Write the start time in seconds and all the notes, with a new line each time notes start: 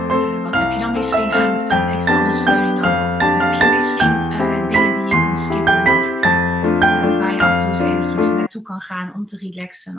Already playing: F2 A3 C4 A4 C5 D5 C6 D6
0.10 A3 C4 A4 C5 C6
0.53 C2 F5 F6
0.95 C4 A4
1.12 E5 E6
1.33 A3 C4 A4 F5 F6
1.70 F2 G5 G6
2.07 B3 D4 G4 A5 A6
2.47 B3 D4 G4 G5 G6
2.83 F2 F5 F6
3.20 D4 G4 A5 A6
3.40 F5 F6
3.61 B3 D4 G4 A5 A6
4.00 E2 G5 G6
4.39 C4 E4 G4
4.74 C4 E4 G4 B5 B6
5.11 E2 C6 C7
5.50 E4 G4
5.67 G5 G6
5.86 C4 E4 G4 B5 B6
6.23 F2 A5 A6
6.63 A3 D4 F4
6.82 G5 G6
7.03 A3 D4 F4
7.40 F2 F5 F6
7.80 D4 F4
8.18 A3 D4 F4